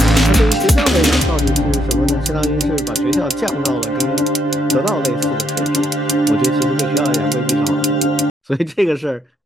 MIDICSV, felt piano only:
0, 0, Header, 1, 2, 480
1, 0, Start_track
1, 0, Key_signature, -1, "minor"
1, 0, Tempo, 348837
1, 1669, Time_signature, 4, 2, 24, 8
1, 11419, End_track
2, 0, Start_track
2, 0, Title_t, "Felt piano"
2, 0, Program_c, 0, 0
2, 1909, Note_on_c, 0, 62, 71
2, 2072, Note_off_c, 0, 62, 0
2, 2148, Note_on_c, 0, 62, 98
2, 2214, Note_off_c, 0, 62, 0
2, 2628, Note_on_c, 0, 62, 79
2, 2792, Note_off_c, 0, 62, 0
2, 2869, Note_on_c, 0, 62, 93
2, 2934, Note_off_c, 0, 62, 0
2, 3348, Note_on_c, 0, 62, 74
2, 3512, Note_off_c, 0, 62, 0
2, 3588, Note_on_c, 0, 62, 93
2, 3654, Note_off_c, 0, 62, 0
2, 4068, Note_on_c, 0, 62, 73
2, 4232, Note_off_c, 0, 62, 0
2, 4308, Note_on_c, 0, 62, 92
2, 4374, Note_off_c, 0, 62, 0
2, 4789, Note_on_c, 0, 62, 73
2, 4952, Note_off_c, 0, 62, 0
2, 5029, Note_on_c, 0, 62, 98
2, 5094, Note_off_c, 0, 62, 0
2, 5509, Note_on_c, 0, 62, 79
2, 5673, Note_off_c, 0, 62, 0
2, 5748, Note_on_c, 0, 62, 95
2, 5814, Note_off_c, 0, 62, 0
2, 6230, Note_on_c, 0, 62, 72
2, 6393, Note_off_c, 0, 62, 0
2, 6469, Note_on_c, 0, 62, 97
2, 6534, Note_off_c, 0, 62, 0
2, 6949, Note_on_c, 0, 62, 71
2, 7113, Note_off_c, 0, 62, 0
2, 7190, Note_on_c, 0, 62, 99
2, 7255, Note_off_c, 0, 62, 0
2, 7670, Note_on_c, 0, 62, 73
2, 7833, Note_off_c, 0, 62, 0
2, 7909, Note_on_c, 0, 62, 97
2, 7974, Note_off_c, 0, 62, 0
2, 8389, Note_on_c, 0, 62, 78
2, 8552, Note_off_c, 0, 62, 0
2, 8629, Note_on_c, 0, 62, 98
2, 8694, Note_off_c, 0, 62, 0
2, 9109, Note_on_c, 0, 62, 73
2, 9272, Note_off_c, 0, 62, 0
2, 9589, Note_on_c, 0, 62, 73
2, 9753, Note_off_c, 0, 62, 0
2, 9830, Note_on_c, 0, 62, 76
2, 9939, Note_off_c, 0, 62, 0
2, 10310, Note_on_c, 0, 62, 79
2, 10473, Note_off_c, 0, 62, 0
2, 10549, Note_on_c, 0, 62, 72
2, 10658, Note_off_c, 0, 62, 0
2, 11029, Note_on_c, 0, 62, 76
2, 11192, Note_off_c, 0, 62, 0
2, 11268, Note_on_c, 0, 62, 79
2, 11378, Note_off_c, 0, 62, 0
2, 11419, End_track
0, 0, End_of_file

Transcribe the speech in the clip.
但对于学校来讲，到底是什么呢？相当于是把学校降到了跟得到类似的水平，我觉得其实对学校来讲未必是好事。所以这个事儿